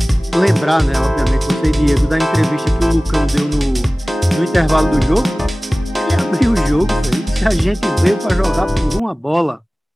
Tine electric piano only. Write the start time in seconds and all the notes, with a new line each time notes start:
0.33 E4 G4 A4 C5
0.94 E4 G4 A4 C5
2.20 E4 G4 A4 C5
2.82 E4 G4 A4 C5
3.14 E4 G4 A4 C5
4.08 D#4 F4 G#4 C5
4.69 D#4 F4 G#4 C5
5.40 D#4 F4 G#4 D5
5.95 D#4 F4 G#4 C5
6.57 D#4 F4 G#4 C5
6.89 D#4 F4 G#4 C5
7.83 D#4 F4 G#4 C5
8.44 D4 E4 G4 B4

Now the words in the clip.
lembrar, né, obviamente, você e Diego, da entrevista que o Lucão deu no, no intervalo do jogo, ele abriu o jogo, foi. ele disse: a gente veio para jogar por uma bola,